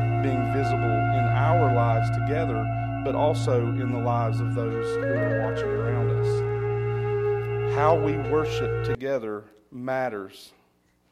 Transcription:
Already playing: ambient pad A#1 A#2, glass harmonica C#4 F4, native american-style wooden flute F5
4.71 native american-style wooden flute A#4
4.93 ambient pad A#1 A#2
5.02 native american-style wooden flute C#5
5.16 native american-style wooden flute D#5
5.31 native american-style wooden flute C#5
5.44 native american-style wooden flute A#4
5.55 native american-style wooden flute A#4
5.63 native american-style wooden flute G#4
5.76 native american-style wooden flute A#4
5.90 native american-style wooden flute G#4
8.24 native american-style wooden flute A#4

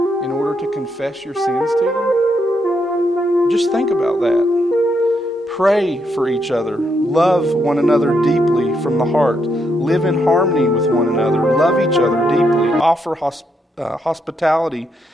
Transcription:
0.05 soft synth lead G4
0.31 soft synth lead G#4
1.35 soft synth lead G4
1.60 soft synth lead A#4
1.86 soft synth lead C5
2.12 soft synth lead A#4
2.38 soft synth lead G4
2.64 soft synth lead F4
3.16 soft synth lead F4
3.68 soft synth lead G4
4.19 soft synth lead F4
4.71 soft synth lead A#4
5.75 analog synth pad D#3 A#3 F4 G4, soft synth lead G4
6.78 soft synth lead D#4
7.04 soft synth lead F4
7.30 soft synth lead A#4
7.82 soft synth lead F4
8.07 soft synth lead F4
8.59 soft synth lead G4
8.85 soft synth lead A#4
9.88 analog synth pad C4 A4, soft synth lead A4
10.92 soft synth lead F4
11.17 soft synth lead G4
11.43 soft synth lead C5
11.95 analog synth pad D3 A#3 G#4, soft synth lead F4
12.21 soft synth lead F4
12.73 soft synth lead D#4

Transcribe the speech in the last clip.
in order to confess your sins to them? Just think about that. Pray for each other. Love one another deeply from the heart. Live in harmony with one another. Love each other deeply. Offer hospitality uh, hospitality